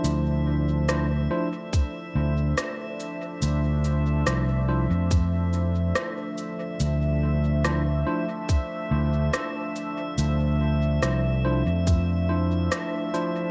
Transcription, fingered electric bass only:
X:1
M:4/4
L:1/16
Q:1/4=71
K:Dm
V:1 name="Fingered electric bass" clef=bass
D,,6 z4 D,,2 z4 | D,,4 C,,3 F,,4- F,, z4 | D,,6 z4 D,,2 z4 | D,,4 C,,3 F,,4- F,, z4 |]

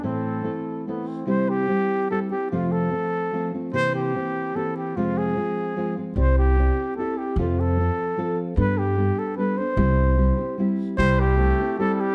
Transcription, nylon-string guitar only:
X:1
M:3/4
L:1/8
Q:1/4=148
K:Am
V:1 name="Nylon-string guitar"
[A,,E,A,CEA]2 [A,CEA]2 [A,CEA]2 | [K:C] [C,G,CEG]2 [G,CEG]2 [G,CEG] [CEG] | [F,,C,F,A,CF]2 [A,CF]2 [F,A,CF] [F,A,CF] | [C,E,_B,CG]2 [E,B,CG]2 [E,B,CG]2 |
[F,,C,F,_A,CF]2 [F,A,CF]2 [F,A,CF] [F,A,CF] | [CEGd]2 [CEGd]2 [CEGd]2 | [F,,C,F,CFA]2 [F,FA]2 [F,CFA]2 | [G,B,DA]2 [G,B,DA]2 [G,B,DA] [B,DA] |
[C,G,CEG]2 [G,CEG] [CEG] [G,CEG]2 | [C,G,CEG]2 [G,CEG] [CEG] [G,CEG]2 |]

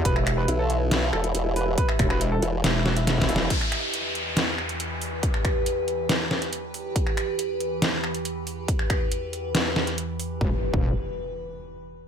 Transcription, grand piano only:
X:1
M:4/4
L:1/16
Q:1/4=139
K:Em
V:1 name="Grand piano"
B E E B E A E z E E A E E E B E | B E E B E A E z E E F E E E E E | z16 | z16 |
z16 | z16 | z16 |]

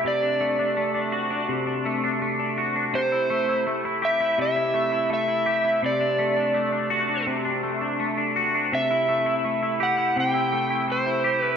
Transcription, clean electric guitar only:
X:1
M:4/4
L:1/16
Q:1/4=83
K:Clyd
V:1 name="Clean electric guitar"
C, D A, D A, D F D C, D A, D A, D F D | C, E A, E A, E G E C, E A, E A, E G E | C, D A, D A, D F D C, D A, D A, D F D | C, E A, E A, E G E C, E A, E A, E G E |]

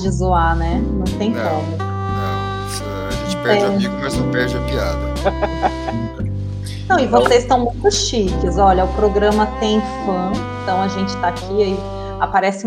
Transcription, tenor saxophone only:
X:1
M:4/4
L:1/8
Q:"Swing" 1/4=58
K:C
V:1 name="Tenor saxophone"
z2 E G2 D2 D- | D2 E2 z4 | C4 B,2 G,2 |]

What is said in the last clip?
de zoar, né? Não tem não, como. Não, a gente perde é. amigo, mas não perde a piada. Não, e vocês estão muito chiques. Olha, o programa tem fã, então a gente está aqui, aí aparece